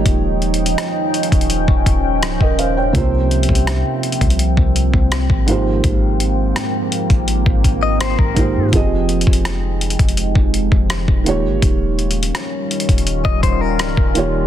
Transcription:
Already playing: felt piano D#3 A#3 F4 G4 C#5, ambient pad F3 C#4 D#4 G5
0.06 808-style bass D#1, kick, closed hi-hat
0.42 closed hi-hat
0.54 closed hi-hat
0.66 closed hi-hat
0.78 cross-stick, closed hi-hat
1.14 closed hi-hat
1.23 closed hi-hat
1.32 808-style bass D#1, kick, closed hi-hat
1.41 closed hi-hat
1.50 closed hi-hat
1.68 808-style bass D#1, kick
1.86 808-style bass D#1, kick, closed hi-hat
2.23 808-style bass C#1, cross-stick, closed hi-hat
2.41 808-style bass D#1, felt piano A#4 D#5, kick
2.59 felt piano C5 F5, closed hi-hat
2.77 felt piano C#5 G5
2.93 808-style bass C2, felt piano C3 A#3 F4 G4, ambient pad F3 A#3 C4, kick, closed hi-hat
2.98 felt piano C5
3.31 closed hi-hat
3.43 closed hi-hat
3.49 808-style bass C2, kick
3.55 closed hi-hat
3.67 cross-stick, closed hi-hat
4.03 closed hi-hat
4.12 closed hi-hat
4.21 808-style bass C2, kick, closed hi-hat
4.30 closed hi-hat
4.39 closed hi-hat
4.57 808-style bass C2, kick
4.76 closed hi-hat
4.94 808-style bass C2, kick
5.12 cross-stick, closed hi-hat
5.30 808-style bass G#1, kick
5.46 felt piano G#2 D#3 A#3 F4 G4, ambient pad A#3, closed hi-hat
5.51 felt piano C5
5.84 808-style bass G#1, kick, closed hi-hat
6.20 closed hi-hat
6.56 cross-stick, closed hi-hat
6.92 closed hi-hat
7.10 808-style bass G#1, kick, closed hi-hat
7.28 closed hi-hat
7.46 808-style bass G#1, kick
7.64 808-style bass G#1, kick, closed hi-hat
7.83 clean electric guitar D#5
8.01 clean electric guitar C5, cross-stick, closed hi-hat
8.19 808-style bass G#1, clean electric guitar A#4, kick
8.35 felt piano G#2 D#3 A#3 F4 G4, kick, closed hi-hat
8.40 felt piano C5
8.55 808-style bass G#2
8.72 808-style bass F1, felt piano F3 C4 G4 G#4, ambient pad F3 G#3 D#4 G5, kick, closed hi-hat
8.76 felt piano D#5
9.09 closed hi-hat
9.21 closed hi-hat
9.27 808-style bass F1, kick
9.33 closed hi-hat
9.45 cross-stick, closed hi-hat
9.81 closed hi-hat
9.90 closed hi-hat
9.99 808-style bass F1, kick, closed hi-hat
10.09 closed hi-hat
10.17 closed hi-hat
10.35 808-style bass F1, kick
10.54 closed hi-hat
10.72 808-style bass F1, kick
10.90 cross-stick, closed hi-hat
11.08 808-style bass D#1, kick
11.24 felt piano D#3 A#3 F4 G4, ambient pad D#3 G3 C#4 F4, closed hi-hat
11.29 felt piano C#5
11.45 808-style bass G1
11.62 808-style bass D#1, kick, closed hi-hat
11.99 closed hi-hat
12.11 closed hi-hat
12.23 closed hi-hat
12.35 cross-stick, closed hi-hat
12.71 closed hi-hat
12.80 closed hi-hat
12.89 808-style bass D#1, kick, closed hi-hat
12.98 closed hi-hat
13.07 closed hi-hat
13.25 808-style bass D#1, clean electric guitar D#5, kick
13.43 808-style bass D#1, clean electric guitar C5, kick, closed hi-hat
13.61 clean electric guitar A#4
13.79 808-style bass C#1, cross-stick, closed hi-hat
13.97 808-style bass D#1, kick
14.14 felt piano D#3 A#3 F4 G4, closed hi-hat
14.18 felt piano C#5

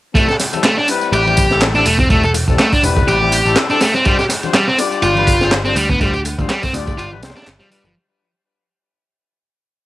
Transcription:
0.15 brass ensemble G3 C4 E4 A4, distorted electric guitar A3, kick, ride, tambourine, high bongo
0.28 distorted electric guitar A4, snare, tambourine
0.39 snare, open hi-hat, ride, tambourine, high conga
0.53 brass ensemble G3 C4 E4 A4, ride, tambourine, high bongo, low conga
0.64 distorted electric guitar A3, snare, clap, ride, tambourine
0.77 distorted electric guitar D4, snare, high bongo, high conga
0.88 brass ensemble G3 C4 E4 B4, open hi-hat, ride, tambourine
1.01 tambourine
1.12 picked electric bass A1, distorted electric guitar G4, ride, tambourine, high bongo, high conga
1.26 brass ensemble G3 C4 E4 G4, ride, low conga
1.37 kick, open hi-hat, ride, tambourine, high bongo
1.50 brass ensemble G3 C4 E4 A4, snare, tambourine, high conga
1.61 snare, clap, ride, tambourine
1.74 brass ensemble G3 C4 E4 A4, distorted electric guitar D4, tambourine, high bongo
1.86 picked electric bass E1, distorted electric guitar A3, open hi-hat, ride, tambourine
1.99 distorted electric guitar C4, kick, tambourine, high bongo, high conga
2.10 brass ensemble G3 C4 E4 A4, distorted electric guitar A3, kick, ride, tambourine
2.23 distorted electric guitar A4, ride, tambourine
2.34 open hi-hat, ride, tambourine, high bongo, high conga
2.47 picked electric bass E1, brass ensemble G3 C4 E4 A4, kick, tambourine, low conga
2.59 distorted electric guitar A3, snare, clap, ride, tambourine
2.72 distorted electric guitar D4, kick, open hi-hat, high conga
2.83 picked electric bass E1, brass ensemble G3 C4 E4 B4, open hi-hat, ride, tambourine
2.97 kick, tambourine, high bongo
3.08 picked electric bass A1, distorted electric guitar G4, ride, tambourine, high conga
3.20 brass ensemble G3 C4 E4 G4, high bongo, low conga
3.32 open hi-hat, ride, tambourine
3.45 picked electric bass A1, brass ensemble G3 C4 E4 A4, tambourine, high conga
3.56 snare, clap, ride, tambourine, high bongo
3.70 brass ensemble G3 C4 E4 A4, distorted electric guitar D4, tambourine
3.81 distorted electric guitar A3, snare, open hi-hat, ride, tambourine
3.94 distorted electric guitar C4, snare, tambourine, high conga
4.05 distorted electric guitar G3, brass ensemble G3 D4 F4 C5, kick, ride, tambourine
4.18 distorted electric guitar G4, snare, tambourine, high bongo
4.29 snare, open hi-hat, ride, tambourine, high conga
4.43 brass ensemble G3 D4 F4 C5, ride, tambourine, high bongo, low conga
4.54 distorted electric guitar G3, snare, clap, ride, tambourine
4.67 distorted electric guitar C4, snare, high conga
4.79 brass ensemble G3 D4 F4 D5, open hi-hat, ride, tambourine, high bongo
4.92 tambourine
5.02 picked electric bass G1, distorted electric guitar F4, ride, tambourine, high bongo, high conga
5.15 brass ensemble G3 D4 F4 B4, ride, low conga
5.27 kick, open hi-hat, ride, tambourine
5.41 brass ensemble G3 D4 F4 C5, snare, tambourine, high bongo, high conga
5.51 snare, clap, ride, tambourine
5.65 brass ensemble G3 D4 F4 C5, distorted electric guitar C4, tambourine, high bongo
5.76 picked electric bass D2, distorted electric guitar G3, open hi-hat, ride, tambourine
5.90 distorted electric guitar B3, kick, tambourine, high conga
6.01 distorted electric guitar G3, brass ensemble G3 D4 F4 C5, kick, ride, tambourine, high bongo
6.13 distorted electric guitar G4, ride, tambourine
6.25 open hi-hat, ride, tambourine, high bongo, high conga
6.38 picked electric bass D2, brass ensemble G3 D4 F4 C5, kick, tambourine, low conga
6.49 distorted electric guitar G3, snare, clap, ride, tambourine
6.62 distorted electric guitar C4, kick, open hi-hat, tambourine, high bongo, high conga
6.73 picked electric bass D2, brass ensemble G3 D4 F4 D5, open hi-hat, ride, tambourine
6.87 kick, tambourine, high bongo
6.98 picked electric bass G1, distorted electric guitar F4, ride, tambourine, high conga
7.11 brass ensemble G3 D4 F4 B4, low conga
7.22 picked electric bass C2, brass ensemble G3 D4 F4 C5, snare, open hi-hat, ride, tambourine, high bongo
7.30 snare, ride
7.36 distorted electric guitar D4, snare, ride, tambourine, high conga
7.42 snare, ride
7.47 picked electric bass G1, snare, clap, ride, tambourine, high bongo
7.60 distorted electric guitar G3, brass ensemble G3 D4 F4 C5, snare, tambourine
7.71 brass ensemble G3 D4 F4 B4, distorted electric guitar G3, open hi-hat, ride, tambourine
7.84 picked electric bass G1, distorted electric guitar F3, tambourine, high bongo, high conga

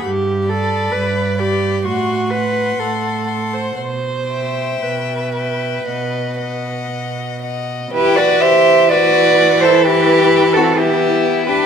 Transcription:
0.03 cello G2, viola G4
0.48 viola A4, violin D5 B5
0.92 cello G2, viola B4
1.38 viola G4, violin D5 B5
1.85 cello A2, viola F#4, violin F#5 C6
2.30 viola B4, violin F#5 C6
2.78 cello A2, viola A4
3.27 violin F#5 C6
3.53 viola C5
3.77 cello B2, viola C5
4.31 violin E5 G5
4.82 cello B2, viola B4
5.33 violin E5 G5
5.84 cello B2, violin D#5 F#5
6.39 violin D#5 F#5
6.89 cello B2
7.42 violin D#5 F#5
7.91 viola E3, violin E4 G4, cello B4
8.16 violin F#4 B4, cello D5
8.40 violin G4 C5, cello E5
8.89 violin F#4 B4, cello D5
9.61 violin E4 A4, cello C5
9.83 violin E4 G4, cello B4
10.53 violin F#4, cello A4
10.57 violin C4
10.77 violin E4, cello G4
10.82 violin B3
11.47 violin D4 G4, cello B4

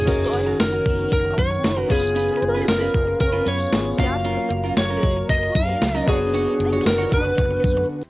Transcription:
Already playing: lead electric guitar G#4
0.05 fingered electric bass F#1, analog synth pad D#3 C#4 F#4, grand piano C#4 D#4 F#4 A#4, clean electric guitar C#4 F#4 A#4, kick, closed hi-hat, crash
0.33 fingered electric bass F#1, muted clean electric guitar stroke, closed hi-hat
0.46 clean electric guitar C#4 F#4 A#4
0.59 fingered electric bass F#1, lead electric guitar A#4, muted clean electric guitar stroke, snare, closed hi-hat
0.73 clean electric guitar C#4 F#4 A#4
0.86 fingered electric bass F#1, muted clean electric guitar stroke, kick, closed hi-hat
0.99 muted clean electric guitar stroke
1.12 fingered electric bass F#1, lead electric guitar A#4, muted clean electric guitar stroke, kick, closed hi-hat
1.25 muted clean electric guitar stroke
1.38 fingered electric bass F#2, lead electric guitar C#5, kick, closed hi-hat
1.51 muted clean electric guitar stroke
1.64 fingered electric bass F#1, muted clean electric guitar stroke, snare, closed hi-hat
1.77 clean electric guitar C#4 F#4 A#4, lead electric guitar B4
1.88 fingered electric bass F#1, analog synth pad C#3 B3 F4, grand piano B3 C#4 F4 G#4, clean electric guitar C#4 F4 B4, lead electric guitar G#4, kick, closed hi-hat
2.03 muted clean electric guitar stroke
2.15 clean electric guitar C#4 F4 B4, closed hi-hat
2.42 fingered electric bass F#1, muted clean electric guitar stroke, closed hi-hat
2.55 clean electric guitar C#4 F4 B4
2.68 fingered electric bass F#1, lead electric guitar A#4, snare, closed hi-hat
2.81 clean electric guitar C#4 F4 B4
2.94 fingered electric bass F#1, muted clean electric guitar stroke, kick, closed hi-hat
3.07 muted clean electric guitar stroke
3.20 fingered electric bass F#1, lead electric guitar A#4, muted clean electric guitar stroke, kick, closed hi-hat
3.33 clean electric guitar C#4 F4 B4
3.46 fingered electric bass F#2, clean electric guitar C#4 F4 B4, lead electric guitar C#5, closed hi-hat
3.59 muted clean electric guitar stroke
3.72 fingered electric bass G#1, grand piano B3 C#4 F4 G#4, snare, closed hi-hat
3.85 muted clean electric guitar stroke
3.97 fingered electric bass F#1, analog synth pad F#3 A#3 A#4, grand piano A#3 C#4 F4 F#4, clean electric guitar C#4 F4 A#4, lead electric guitar F5, kick, closed hi-hat
4.11 muted clean electric guitar stroke
4.25 clean electric guitar C#4 F4 A#4, closed hi-hat
4.50 fingered electric bass F#1, muted clean electric guitar stroke, closed hi-hat
4.64 clean electric guitar C#4 F4 A#4
4.76 fingered electric bass F#1, lead electric guitar C#5, snare, closed hi-hat
4.90 clean electric guitar C#4 F4 A#4
5.03 fingered electric bass F#1, muted clean electric guitar stroke, kick, closed hi-hat
5.17 muted clean electric guitar stroke
5.29 fingered electric bass F#1, lead electric guitar D#5, muted clean electric guitar stroke, kick, closed hi-hat
5.43 muted clean electric guitar stroke
5.55 fingered electric bass F#2, lead electric guitar F5, kick, closed hi-hat
5.69 muted clean electric guitar stroke
5.81 fingered electric bass C#2, muted clean electric guitar stroke, snare, closed hi-hat
5.95 clean electric guitar C#4 F4 A#4, lead electric guitar D#5
6.06 fingered electric bass F#1, analog synth pad D3 B3 F#4, grand piano B3 C#4 D4 F#4, clean electric guitar D4 F#4 C#5, lead electric guitar G#4, kick, closed hi-hat
6.21 muted clean electric guitar stroke
6.34 clean electric guitar D4 F#4 C#5, closed hi-hat
6.60 fingered electric bass F#1, muted clean electric guitar stroke, closed hi-hat
6.73 clean electric guitar D4 F#4 C#5, closed hi-hat
6.85 fingered electric bass F#1, lead electric guitar A#4, snare, closed hi-hat
6.98 clean electric guitar D4 F#4 C#5
7.12 fingered electric bass F#1, lead electric guitar B4, muted clean electric guitar stroke, kick, closed hi-hat
7.25 muted clean electric guitar stroke
7.38 fingered electric bass F#1, muted clean electric guitar stroke, kick, closed hi-hat
7.51 muted clean electric guitar stroke
7.64 fingered electric bass F#2, kick, closed hi-hat
7.77 muted clean electric guitar stroke

